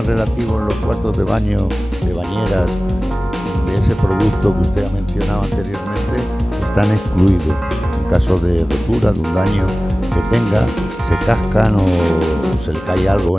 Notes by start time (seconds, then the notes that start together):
Already playing: C#4 G#4 C5
0.04 F1 A#3, kick, closed hi-hat, tambourine, muted conga, high conga
0.17 C#4, snare, tambourine
0.26 A#1 A#3, kick, closed hi-hat, tambourine
0.38 snare, muted conga, high conga
0.47 C#4 G#4 C5, kick, closed hi-hat, tambourine, low conga
0.61 A#1 G#3 C#4 G#4 C5, tambourine
0.70 A#1, snare, closed hi-hat, tambourine
0.82 A#3 C#4 G#4 C5, kick, muted conga, high conga
0.92 A#3, closed hi-hat, tambourine
1.04 A#3, tambourine
1.14 kick, closed hi-hat, tambourine, muted conga, high conga
1.26 D#4, snare
1.36 A#1, closed hi-hat, tambourine
1.48 tambourine, high conga
1.57 G#3, closed hi-hat, tambourine, muted conga
1.70 snare
1.79 A#3, closed hi-hat, tambourine, high conga
1.92 C#4, snare, tambourine, muted conga
2.01 F#1 F#3, kick, closed hi-hat, tambourine
2.14 closed hi-hat, high conga
2.23 F4 G#4 A#4, snare, closed hi-hat, tambourine, low conga
2.36 F3 F4 G#4 A#4, tambourine, muted conga
2.45 F#1, snare, closed hi-hat, tambourine
2.58 F#3 F4 G#4 A#4, kick, high conga
2.67 F#3, snare, open hi-hat, tambourine, muted conga
2.79 F#3, tambourine
2.89 kick, closed hi-hat, tambourine, high conga
3.02 C4, snare
3.11 F4 G#4 A#4, closed hi-hat, tambourine, muted conga
3.23 tambourine, high conga
3.32 F3, snare, closed hi-hat, tambourine
3.45 snare, muted conga
3.54 C#2 F#3, kick, closed hi-hat, tambourine, high conga
3.67 A#3, snare, tambourine
3.76 F#1 F#3, kick, closed hi-hat, tambourine
3.89 snare, muted conga, high conga
3.98 F4 G#4 A#4, kick, closed hi-hat, tambourine, low conga
4.11 F#1 F3 F4 G#4 A#4, tambourine
4.20 F#1, snare, closed hi-hat, tambourine, muted conga
4.33 F#3 F4 G#4 A#4, kick, high conga
4.42 F#3, closed hi-hat, tambourine
4.55 F#3, tambourine
4.63 kick, closed hi-hat, tambourine, muted conga, high conga
4.77 C4, snare
4.86 F#1, closed hi-hat, tambourine
4.98 tambourine, muted conga, high conga
5.08 F3, closed hi-hat, tambourine
5.21 snare
5.30 F#3, closed hi-hat, tambourine, high conga
5.42 A#3, snare, tambourine, muted conga
5.52 A#1 A#3, kick, closed hi-hat, tambourine, muted conga
5.64 closed hi-hat, high conga
5.74 C#4 G#4 C5, snare, closed hi-hat, tambourine, low conga
5.86 G#3 C#4 G#4 C5, tambourine, muted conga
5.96 A#1, snare, closed hi-hat, tambourine
6.08 A#3 C#4 G#4 C5, kick, high conga
6.18 A#3, snare, open hi-hat, tambourine
6.30 A#3, tambourine, muted conga
6.40 kick, closed hi-hat, tambourine, high conga
6.52 D#4, snare
6.61 C#4 G#4 C5, closed hi-hat, tambourine, muted conga
6.74 tambourine, high conga
6.83 G#3, snare, closed hi-hat, tambourine
6.96 snare
7.05 F1 A#3, kick, closed hi-hat, tambourine, muted conga, high conga
7.18 C#4, snare, tambourine
7.27 A#1 A#3, kick, closed hi-hat, tambourine
7.40 snare, muted conga, high conga
7.49 C#4 G#4 C5, kick, closed hi-hat, tambourine, low conga
7.62 A#1 G#3 C#4 G#4 C5, tambourine
7.71 A#1, snare, closed hi-hat, tambourine
7.83 A#3 C#4 G#4 C5, kick, muted conga, high conga
7.93 A#3, closed hi-hat, tambourine
8.05 A#3, tambourine
8.14 kick, closed hi-hat, tambourine, muted conga, high conga
8.27 D#4, snare
8.37 A#1, closed hi-hat, tambourine
8.49 tambourine, high conga
8.58 G#3, closed hi-hat, tambourine, muted conga
8.71 snare
8.80 A#3, closed hi-hat, tambourine, high conga
8.92 C#4, snare, tambourine, muted conga
9.02 F#1 F#3, kick, closed hi-hat, tambourine
9.15 closed hi-hat, high conga
9.24 F4 G#4 A#4, snare, closed hi-hat, tambourine, low conga
9.36 F3 F4 G#4 A#4, tambourine, muted conga
9.46 F#1, snare, closed hi-hat, tambourine
9.58 F#3 F4 G#4 A#4, kick, high conga
9.68 F#3, snare, open hi-hat, tambourine, muted conga
9.80 F#3, tambourine
9.90 kick, closed hi-hat, tambourine, high conga
10.02 C4, snare
10.11 F4 G#4 A#4, kick, closed hi-hat, tambourine, muted conga
10.24 closed hi-hat, tambourine, high conga
10.33 F3, snare, closed hi-hat, tambourine
10.46 snare, muted conga
10.55 C#2 F#3, snare, closed hi-hat, tambourine, high conga
10.68 A#3, snare, closed hi-hat, tambourine
10.77 F#1 F#3, snare, closed hi-hat, tambourine, low conga
10.89 snare, muted conga, high conga
10.99 F4 G#4 A#4, kick, closed hi-hat, tambourine, low conga
11.12 F#1 F3 F4 G#4 A#4, tambourine
11.21 F#1, snare, closed hi-hat, tambourine, muted conga
11.33 F#3 F4 G#4 A#4, kick, high conga
11.43 F#3, closed hi-hat, tambourine
11.55 F#3, tambourine
11.65 kick, closed hi-hat, tambourine, muted conga, high conga
11.78 C4, snare
11.87 snare, closed hi-hat, tambourine
11.93 snare, closed hi-hat
11.99 F4 G#4 A#4, snare, closed hi-hat, tambourine, muted conga, high conga
12.04 snare, closed hi-hat
12.09 F3, closed hi-hat, tambourine
12.21 snare
12.30 C#2 F#3, closed hi-hat, tambourine, high conga
12.43 F#3, snare, tambourine, muted conga
12.52 A#1 A#3 C#4 G#4 C5, kick, closed hi-hat, tambourine, muted conga
12.65 closed hi-hat, high conga
12.74 C#4 G#4 C5, snare, closed hi-hat, tambourine, low conga
12.86 G#3 C#4 G#4 C5, tambourine, muted conga
12.96 A#1, snare, closed hi-hat, tambourine
13.09 A#3 C#4 G#4 C5, kick, high conga
13.19 A#3, snare, open hi-hat, tambourine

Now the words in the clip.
relativo a los cuartos de baño, de bañeras, de ese producto que usted ha mencionado anteriormente, están excluidos. En caso de rotura, de un daño que tenga, se cascan o se le cae algo